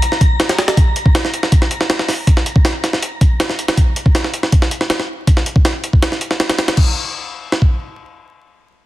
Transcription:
Already playing: A#5 A#6
0.02 closed hi-hat
0.12 snare
0.21 kick, closed hi-hat
0.40 snare, closed hi-hat
0.49 snare, closed hi-hat
0.58 snare, closed hi-hat
0.68 snare, closed hi-hat
0.77 kick, closed hi-hat
0.96 closed hi-hat
1.06 kick
1.15 snare, closed hi-hat
1.25 snare
1.34 closed hi-hat
1.43 snare
1.52 kick, closed hi-hat
1.62 snare
1.71 closed hi-hat
1.81 snare
1.90 snare, closed hi-hat
1.99 snare
2.09 snare, open hi-hat
2.27 kick, closed hi-hat
2.37 snare
2.46 closed hi-hat
2.56 kick
2.65 snare, closed hi-hat
2.84 snare, closed hi-hat
2.93 snare
3.02 closed hi-hat
3.21 kick, closed hi-hat
3.40 snare, closed hi-hat
3.50 snare
3.59 closed hi-hat
3.68 snare, closed hi-hat
3.77 kick, closed hi-hat
3.96 closed hi-hat
4.06 kick
4.15 snare, closed hi-hat
4.24 snare
4.34 closed hi-hat
4.43 snare
4.52 kick, closed hi-hat
4.62 snare
4.71 closed hi-hat
4.81 snare
4.90 snare, closed hi-hat
5.00 snare
5.27 kick, closed hi-hat
5.37 snare
5.46 closed hi-hat
5.56 kick
5.65 snare, closed hi-hat
5.84 closed hi-hat
5.93 kick
6.02 snare, closed hi-hat
6.12 snare
6.21 closed hi-hat
6.31 snare
6.40 snare, closed hi-hat
6.49 snare, closed hi-hat
6.58 snare, closed hi-hat
6.68 snare, closed hi-hat
6.77 kick, crash
7.52 snare
7.62 kick

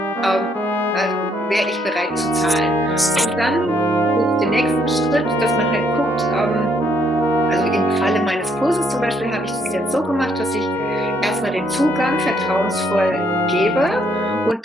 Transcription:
Already playing: G3 D#4 G4
0.15 A#3 C#4
0.55 G#3 B3 G#4
0.93 F#3 F#4
1.31 G#3 E4 B4
1.72 D#4
2.09 D#2 A#3 D#4 F#4
2.49 G#4
2.88 F#3 A#4
3.27 F#2 D#4
3.66 G#2 F3 F4
4.06 C#4
4.44 D#2 B3 D#4 F#4
4.85 G#4
5.23 D2 A#3 F4 A#4
5.62 F4
6.02 D2 A#3 F#4
6.41 F4
6.81 D#2 D#4 F#4
7.21 A#4
7.61 F#2 G#4
7.99 F#4
8.40 C#2 G#3 F4 G#4
8.81 G#3
9.20 A#3 C#4 F4
9.60 F2 G#3
10.00 F#2 F#3 C#4 A#4
10.78 C#2 G#3 F#4
11.19 A#3
11.56 D#2 F#3 D#4 B4
11.98 F#4
12.35 F2 F#3 A#4
12.72 F#2 D#5
13.12 G#2 F3 G#4 F5
13.51 D#2
13.90 F2 G#3 G#4 B4
14.29 G#2

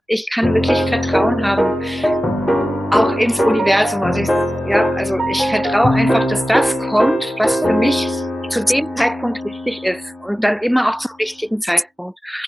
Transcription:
0.42 F1 F2
0.68 D#4 F4 G#4 C5
1.13 D#4 F4 G#4 A#4
1.57 D#4 F4 G#4 A#4
2.03 D#4 F4 G#4 D#5
2.24 G1 G2
2.47 C#4 F4 G4 A#4
2.94 C#4 F4 G4 A#4
3.39 C#4 F4 G4 A#4
3.59 C#5 A#5
3.84 F5
4.03 F1 F2
4.28 D#4 F4 G#4 C5
4.74 D#4 F4 G#4 C5
5.20 A#5
5.39 C5 G#5
5.65 G#4 F5
5.84 C2 C3
6.09 E4 G4 A#4 C5
6.55 E4 G4 A#4 C5
7.00 E4 G4 A#4 C5
7.44 E4 G4 A#4 C5
7.62 F2 D#4 F4 G#4
7.66 C5

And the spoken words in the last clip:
ich kann wirklich Vertrauen haben, auch ins Universum. Also ich, ja, also ich vertraue einfach, dass das kommt, was für mich zu dem Zeitpunkt wichtig ist und dann immer auch zum richtigen Zeitpunkt.